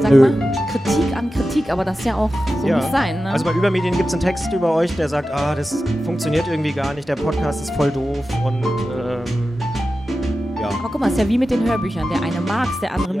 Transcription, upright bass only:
X:1
M:3/4
L:1/8
Q:"Swing" 1/4=124
K:Gdor
V:1 name="Upright bass" clef=bass
A,,2 G,,2 E,,2 | (3D,, C,, A,,, C,,2 G,,,2 | A,,,2 B,,,2 C,,2 | D,,2 E,,2 F,, z |
A,,2 G,,2 F,, z | D,,2 C,,2 B,,,2 | G,,,2 B,,,2 C,,2 | D,,2 (3E,, D,, C,, F,,2 |
A,,2 G,,2 F,, z |]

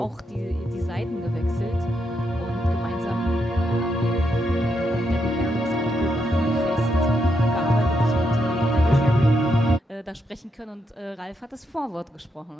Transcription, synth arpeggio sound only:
X:1
M:4/4
L:1/16
Q:1/4=98
K:Bbm
V:1 name="Synth arpeggio sound" clef=bass
B,, z B,, E,, B,, F,, B,, z B,, E,, B,, F,, B,, z B,, E,, | B,, F,, B,, z B,, E,, B,, F,, B,, z B,, E,, B,, F,, B,, z | B,, E,, B,, F,, B,, z B,, E,, B,, F,, B,, z B,, E,, B,, F,, | B,, z B,, E,, B,, F,, B,, z B,, E,, D, B,, B,, z B,, F,, |]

